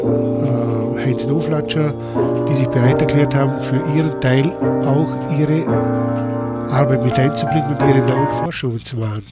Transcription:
Already playing: G4 A#4
0.03 A#2 A#3 C4
0.08 D4 A4
2.15 B2 B3 C#4 F4 G#4
2.23 D4
2.84 C3 C4 D4
2.89 D#4 A#4
4.61 C3 C4 D4 D#4 A#4
5.67 A#2 A#3 C4
5.72 D4 A4
6.76 D5
7.12 F5
7.47 G5
7.79 B2 B3 D4 F4 G#4 G#5
8.16 A#5

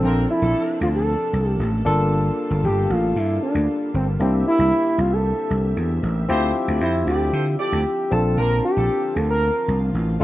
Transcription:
Already playing: C3 F3 A#3 C4 D4 A4
0.03 A#1 C4 D4 F4 A#4
0.30 E4
0.42 A#1 F3 D4 A4
0.81 D2 F4
0.95 A4
1.33 C2
1.49 G4
1.59 A1
1.85 G1 D3 G3 A#3 D4 F4 A4
2.51 G1
2.64 G1 G4
2.90 A1 F4
3.16 G2 E4
3.43 D4
3.55 D2
3.94 G1 C4
4.20 C2 D3 A#3 C4 D4 E4 G4 E5
4.48 E4
4.59 C2
4.98 C2 F4
5.13 A4
5.51 C2
5.77 E2
6.03 A1
6.29 D2 F3 C4 E4 F4 G4 A4 C5
6.68 D2 G4 A4 D5
6.81 F2 E4 G4 A4 C5
7.07 D2 G4 A4 D5
7.33 D3 G4 A4 C5
7.59 G4 A4 D5
7.72 D2
8.11 A#1 F3 A#3 C4 D4 F4 A4 A5
8.37 A#1 D4 F4 A#4
8.65 G4
8.77 A#1 D4 F4 A4
9.14 D2 G#4 A4
9.30 A#4
9.68 C2
9.94 A1
10.20 G1 G3 A3 A#3 D4

